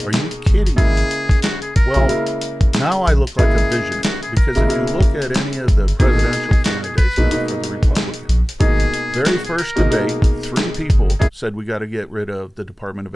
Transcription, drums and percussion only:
0.00 closed hi-hat
0.13 snare, closed hi-hat
0.31 closed hi-hat
0.46 kick, closed hi-hat
0.66 closed hi-hat
0.78 kick, closed hi-hat
0.97 closed hi-hat
1.11 closed hi-hat
1.29 kick, closed hi-hat
1.42 snare, closed hi-hat
1.62 closed hi-hat
1.76 kick, closed hi-hat
1.94 closed hi-hat
2.09 closed hi-hat
2.27 closed hi-hat
2.41 closed hi-hat
2.61 kick, closed hi-hat
2.73 snare, closed hi-hat
2.92 closed hi-hat
3.07 closed hi-hat
3.27 closed hi-hat
3.39 kick, closed hi-hat
3.58 closed hi-hat
3.72 closed hi-hat
3.92 closed hi-hat
4.03 snare, closed hi-hat
4.23 closed hi-hat
4.37 kick, closed hi-hat
4.55 closed hi-hat
4.70 closed hi-hat
4.87 closed hi-hat
5.01 kick, closed hi-hat
5.22 closed hi-hat
5.34 snare, closed hi-hat
5.53 closed hi-hat
5.68 kick, closed hi-hat
5.88 closed hi-hat
6.00 kick, closed hi-hat
6.19 closed hi-hat
6.33 closed hi-hat
6.51 kick, closed hi-hat
6.64 snare, closed hi-hat
6.84 closed hi-hat
6.98 kick, closed hi-hat
7.16 closed hi-hat
7.31 closed hi-hat
7.48 closed hi-hat
7.64 closed hi-hat
7.83 kick, closed hi-hat
7.95 snare, closed hi-hat
8.14 closed hi-hat
8.29 closed hi-hat
8.49 closed hi-hat
8.61 kick, closed hi-hat
8.80 closed hi-hat
8.94 closed hi-hat
9.14 closed hi-hat
9.25 snare, closed hi-hat
9.45 closed hi-hat
9.58 closed hi-hat
9.77 closed hi-hat
9.92 closed hi-hat
10.09 closed hi-hat
10.22 kick, closed hi-hat
10.43 closed hi-hat
10.56 snare, closed hi-hat
10.74 closed hi-hat
10.90 kick, closed hi-hat
11.10 closed hi-hat
11.22 kick, closed hi-hat

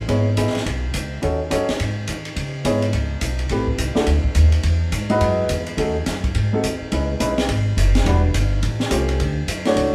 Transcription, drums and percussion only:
0.09 ride
0.37 hi-hat pedal, ride
0.47 snare
0.55 snare, ride
0.66 ride
0.94 hi-hat pedal, ride
1.23 ride
1.51 hi-hat pedal, ride
1.69 snare, ride
1.80 ride
2.08 hi-hat pedal, ride
2.25 ride
2.36 ride
2.65 hi-hat pedal, ride
2.82 ride
2.93 ride
3.21 hi-hat pedal, ride
3.39 ride
3.49 ride
3.67 kick
3.78 hi-hat pedal, ride
3.95 snare
4.07 ride
4.24 kick
4.35 hi-hat pedal, ride
4.52 ride
4.63 ride
4.92 hi-hat pedal, ride
5.10 ride
5.21 ride
5.49 hi-hat pedal, ride
5.67 ride
5.78 ride
6.06 snare, hi-hat pedal, ride
6.24 kick, ride
6.35 ride
6.64 hi-hat pedal, ride
6.92 ride
7.20 hi-hat pedal, ride
7.38 snare, ride
7.49 ride
7.78 hi-hat pedal, ride
7.95 snare, ride
8.06 ride
8.34 hi-hat pedal, ride
8.63 ride
8.80 snare
8.91 hi-hat pedal, ride
9.09 ride
9.20 ride
9.48 hi-hat pedal, ride
9.65 snare, ride
9.77 ride

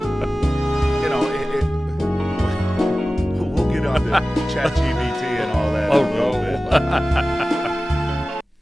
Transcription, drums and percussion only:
0.03 closed hi-hat
0.43 kick, closed hi-hat
0.82 kick, closed hi-hat
1.21 snare, closed hi-hat
1.61 kick, closed hi-hat
2.00 closed hi-hat
2.39 kick, closed hi-hat
2.79 snare, closed hi-hat
3.18 kick, closed hi-hat
3.57 kick, closed hi-hat
3.97 kick, closed hi-hat
4.36 snare, closed hi-hat
4.75 kick, closed hi-hat
5.15 snare, closed hi-hat
5.54 kick, closed hi-hat
5.93 snare, closed hi-hat
6.32 closed hi-hat
6.72 kick, closed hi-hat
7.11 kick, closed hi-hat
7.51 snare, closed hi-hat
7.90 kick, closed hi-hat

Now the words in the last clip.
you know, it, it, well, we'll get on to ChatGPT and all that Oh, in a oh, little no. bit. but